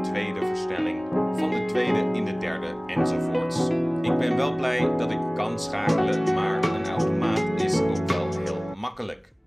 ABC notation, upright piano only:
X:1
M:4/4
L:1/16
Q:"Swing 16ths" 1/4=82
K:F#dor
V:1 name="Upright piano"
[F,^B,DG]4 z2 [F,B,DG]3 z [F,B,DG]4- [F,B,DG] z | [E,B,CDF]2 z [E,B,CDF]2 z [E,B,CDF]3 z [E,B,CDG]4- [E,B,CDG] z | [E,A,CEF]4- [E,A,CEF] z [E,A,CF]3 z [E,A,CA]4- [E,A,CA] z |]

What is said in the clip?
tweede versnelling, van de tweede in de derde enzovoorts. Ik ben wel blij dat ik kan schakelen, maar een automaat is ook wel heel makkelijk.